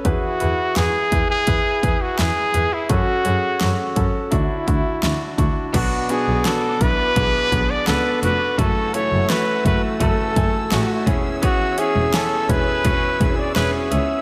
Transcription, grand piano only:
<<
  \new Staff \with { instrumentName = "Grand piano" } { \time 4/4 \key e \mixolydian \tempo 4 = 84 <e' gis' b'>8 <e' gis' b'>8 <e' gis' b'>8 <e' gis' b'>8 <e' gis' b'>8 <e' gis' b'>8 <e' gis' b'>8 <e' gis' b'>8 | <cis' fis' a'>8 <cis' fis' gis'>8 <cis' fis' a'>8 <cis' fis' a'>8 <d' e' fis'>8 <d' e' fis'>8 <d' e' fis'>8 <d' e' fis'>8 | <b d' fis'>8 <b d' fis'>8 <b d' fis'>8 <b d' e'>8 <b d' gis'>8 <b d' gis'>8 <b d' a'>8 <b d' fis'>8 | <a e' fis'>8 <a e' a'>8 <a e' fis'>8 <a e' fis'>8 <a e' a'>8 <a e' gis''>8 <a e' fis'>8 <cis' e' gis'>8~ |
<cis' e' gis'>8 <cis' e' gis'>8 <cis' e' gis''>8 <cis' e' gis'>8 <cis' e' fis'>8 <cis' e' gis'>8 <cis' e' gis'>8 <cis' e' gis'>8 | }
  \new Staff \with { instrumentName = "Grand piano" } { \clef bass \time 4/4 \key e \mixolydian e4. r2 r8 | r2 d4. r8 | b,4. r2 r8 | r2. r8 e8~ |
e4 r2. | }
>>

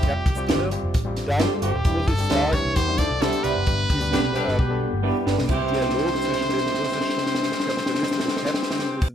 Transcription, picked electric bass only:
\new Staff \with { instrumentName = "Picked electric bass" } { \clef bass \time 4/4 \key c \major \tempo 4 = 132 f,,8 c,8 g,,8. f,,16 a,,8. g,,8 r16 g,,16 ees,,16 | e,,8 g,,8 d,8. c,16 e,8. c,8 r16 c,16 fis,,16 | g,,8 d,8 b,,8. g,,16 b,,8. g,,8 r16 g,,16 b,,16 | c,1~ |
c,1 | }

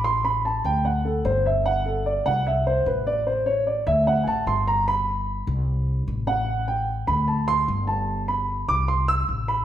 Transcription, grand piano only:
\new Staff \with { instrumentName = "Grand piano" } { \time 4/4 \key a \dorian \tempo 4 = 149 c'''8 b''8 a''8 g''8 fis''8 a'8 c''8 e''8 | fis''8 a'8 d''8 fis''8 e''8 c''8 b'8 d''8 | c''8 cis''8 d''8 e''8 fis''8 <aes'' a''>8 c'''8 bes''8 | b''2. r8 fis''8~ |
fis''8 g''4 b''8 a''8 c'''8 r8 a''8~ | a''8 b''4 d'''8 c'''8 e'''8 r8 b''8 | }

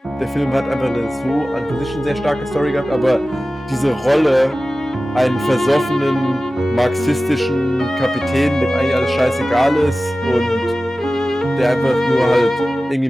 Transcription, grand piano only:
\new Staff \with { instrumentName = "Grand piano" } { \time 4/4 \key des \major \tempo 4 = 74 des,8 aes8 f'8 des'8 c,8 aes8 ges'8 ees'8 | des,8 aes8 f'8 des'8 aes,8 aes8 f'8 des'8 | ges,8 bes8 bes'8 des'8 f,8 ces'8 aes'8 des'8 | ges,8 bes8 f'8 des'8 des8 bes8 f'8 des'8 | }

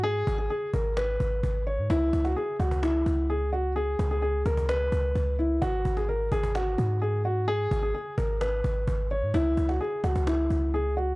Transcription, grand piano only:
\new Staff \with { instrumentName = "Grand piano" } { \time 4/4 \key gis \minor \tempo 4 = 129 gis'8. gis'16 gis'8 ais'8 b'4. cis''8 | e'8. fis'16 gis'8 fis'8 e'4 gis'8 fis'8 | gis'8. gis'16 gis'8 ais'8 b'4. e'8 | fis'8. gis'16 ais'8 gis'8 fis'4 gis'8 fis'8 |
gis'8. gis'16 gis'8 ais'8 b'4. cis''8 | e'8. fis'16 gis'8 fis'8 e'4 gis'8 fis'8 | }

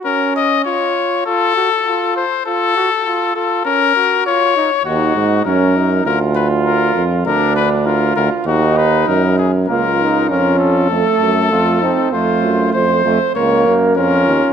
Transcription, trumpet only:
\new Staff \with { instrumentName = "Trumpet" } { \time 4/4 \key bes \phrygian \tempo 4 = 99 bes'8 ees''8 des''4 a'4. c''8 | a'4. a'8 bes'4 des''4 | ges'4 bes'4 bes'8 ces''8 bes'8 r8 | bes'8 ces''8 bes'8 bes'8 ges'8 ces''8 bes'8 aes'8 |
bes'4 bes'8 a'2~ a'8 | c''4 c''4 des''8 r8 bes'4 | }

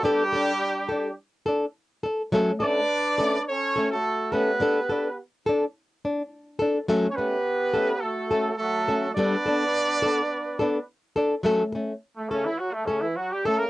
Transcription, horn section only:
\new Staff \with { instrumentName = "Horn section" } { \time 4/4 \key g \lydian \tempo 4 = 105 <g d' g'>2 r2 | r8 <d' b' d''>4. <cis' a' cis''>8. <a fis' a'>8. <b g' b'>8~ | <b g' b'>4 r2. | r16. <cis' cis''>32 <b g' b'>4. <a fis' a'>4 <fis a fis' a'>4 |
<b d' b' d''>2. r4 | r4 r16 a16 <cis cis'>16 <e e'>16 <fis fis'>16 a16 <cis cis'>16 <e e'>16 <fis fis'>16 <g g'>16 <a a'>16 <ais ais'>16 | }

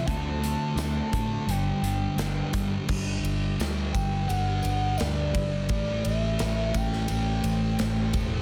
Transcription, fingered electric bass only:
\new Staff \with { instrumentName = "Fingered electric bass" } { \clef bass \time 4/4 \key g \major \tempo 4 = 85 d,4 d,8 a,8 g,,8 g,,8 g,,8 g,8 | g,,8 g,,8 d,8 g,,8 g,,8 g,,8 d,8 g,,8 | a,,8 a,,8 a,,8 a,,8 a,,8 a,,8 a,,8 e,,8 | }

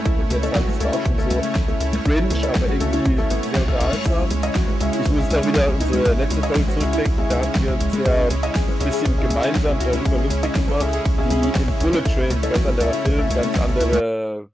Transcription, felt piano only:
\new Staff \with { instrumentName = "Felt piano" } { \time 4/4 \key cis \minor \tempo 4 = 120 <cis cis' e' a' e''>16 r8 <cis cis' e' a' cis''>16 r8 <cis cis' e' a' e''>8 r16 <cis cis' e' a' e''>16 <cis cis' e' a' e''>8 r16 <cis cis' e' a' e''>16 r8 | <cis cis' e' a' e''>16 r8 <cis cis' e' a' cis''>16 r8 <cis cis' e' a' e''>8 r16 <cis cis' e' a' e''>16 r8. <cis cis' e' a' e''>8 r16 | <cis cis' e' gis' e''>16 r8 <cis cis' e' gis' dis''>16 r8 <cis cis' e' gis' e''>8 r16 <cis cis' e' gis' e''>16 <cis cis' e' gis' e''>8 r16 <cis cis' e' gis' e''>16 r8 | <cis cis' e' gis' e''>16 r8 <cis cis' e' gis' dis''>16 r8 <cis cis' e' gis' e''>8 r16 <cis cis' e' gis' e''>16 <cis cis' e' gis' e''>8 r16 <cis cis' e' gis' e''>16 r8 |
<cis cis' e' gis' e''>16 r8 <cis cis' e' gis' dis''>16 r8 <cis cis' e' gis' e''>8 r16 <cis cis' e' gis' e''>16 <cis cis' e' gis' e''>8 r16 <cis cis' e' gis' e''>16 r8 | <cis cis' e' gis' e''>16 r8 <cis cis' e' gis' dis''>16 r8 <cis cis' e' gis' e''>8 r16 <cis cis' e' gis' e''>16 <cis cis' e' gis' e''>8 r16 <cis cis' e' gis' e''>16 r8 | <cis cis' e' a' e''>16 r8 <cis cis' e' a' cis''>16 r8 <cis cis' e' a' e''>8 r16 <cis cis' e' a' e''>16 <cis cis' e' a' e''>8 r16 <cis cis' e' a' e''>16 r8 | }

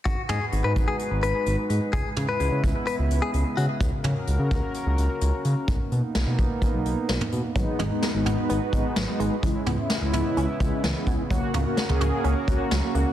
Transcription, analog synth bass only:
\new Staff \with { instrumentName = "Analog synth bass" } { \clef bass \time 4/4 \key gis \minor \tempo 4 = 128 gis,,16 r16 gis,16 r16 gis,,16 gis,16 gis,,16 r8 gis,,16 gis,,16 r16 gis,,16 r16 gis,16 r16 | cis,16 r16 cis16 r16 cis,16 cis16 cis,16 r8 cis,16 cis,16 r16 cis,16 r16 cis16 r16 | cis,16 r16 cis16 r16 cis,16 cis16 cis,16 r8 cis,16 cis,16 r16 cis,16 r16 cis16 r16 | b,,16 r16 b,16 r16 b,,16 b,16 b,,16 r8 b,,16 b,,16 r16 b,,16 r16 b,16 r16 |
gis,,16 r16 gis,,16 r8 gis,,16 gis,,16 r16 gis,,16 r16 gis,,16 r16 gis,,16 r16 gis,,16 r16 | cis,16 r16 cis,16 r8 cis,16 cis,16 r16 cis,16 r16 cis,16 r16 cis,16 r16 cis,16 r16 | cis,16 r16 cis,16 r8 cis,16 cis,16 r16 cis,16 r16 cis,16 r16 cis,16 r16 cis,16 r16 | }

